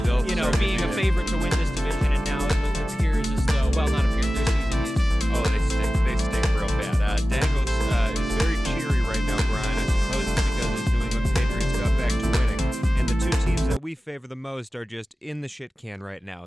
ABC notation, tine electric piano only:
X:1
M:4/4
L:1/16
Q:"Swing 16ths" 1/4=122
K:Flyd
V:1 name="Tine electric piano"
[A,DFGc]3 [A,DFGA]3 [A,DFGc] z2 [A,DFGA] z [A,DFGc]3 [A,DFGc]2 | [A,DFGc]3 [A,DFGA]3 [A,DFGc] z2 [A,DFGA] z3 [A,DFGd]3 | [A,CEAc]3 [A,CEAc]3 [A,CEAc] z2 [A,CEAc] z [A,CEAc]3 [A,CEAc]2 | [A,CEAc]3 [A,CEAc]3 [A,CEAc] z2 [A,CEAc] z [A,CEAc]3 [A,CEAc]2 |
[A,DFGc]3 [A,DFGA]3 [A,DFGc] z2 [A,DFGA] z [A,DFGc]3 [A,DFGc]2 | [A,DFGc]3 [A,DFGA]3 [A,DFGc] z2 [A,DFGA] z3 [A,DFGd]3 | [A,CEAc]3 [A,CEAc]3 [A,CEAc] z2 [A,CEAc] z [A,CEAc]3 [A,CEAc]2 |]